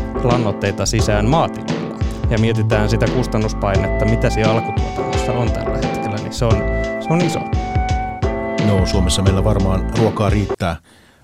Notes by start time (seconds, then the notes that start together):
0.15 G1 A2 A3 C4 G4
0.31 snare, closed hi-hat
0.65 closed hi-hat
0.85 G1
0.99 A1 A2 A3 C4 G4, kick, closed hi-hat
1.32 closed hi-hat
1.68 snare, closed hi-hat
2.01 kick, snare, open hi-hat
2.24 kick
2.37 A2, closed hi-hat
2.55 closed hi-hat
2.71 A1 A2 A3 C4 G4, closed hi-hat
3.06 F#1, snare, closed hi-hat
3.41 G1, closed hi-hat
3.75 A1 A2 A3 C4 G4 E5, kick, closed hi-hat
4.08 closed hi-hat
4.29 G5
4.44 snare, closed hi-hat
4.77 F#5, kick, open hi-hat
4.97 A2 A3 C4 G4
5.13 G4 A4 C5, kick, closed hi-hat
5.47 E5, kick, closed hi-hat
5.66 G1 A2 A3 C4 G4
5.82 G5, snare, closed hi-hat
6.17 closed hi-hat
6.37 G1
6.51 A1 A2 A3 C4 G4 E5, kick, closed hi-hat
6.84 closed hi-hat
7.05 G5
7.20 snare, closed hi-hat
7.53 F#5, kick, snare, open hi-hat
7.75 kick
7.89 kick, closed hi-hat
8.22 A2 A3 C4 G4 E5, kick, closed hi-hat
8.58 snare, closed hi-hat
8.79 kick
8.93 C2, closed hi-hat
9.26 A1 A2 A3 C4 G4, kick, closed hi-hat
9.60 closed hi-hat
9.96 snare, closed hi-hat
10.29 kick, open hi-hat
10.49 A2 A3 C4 G4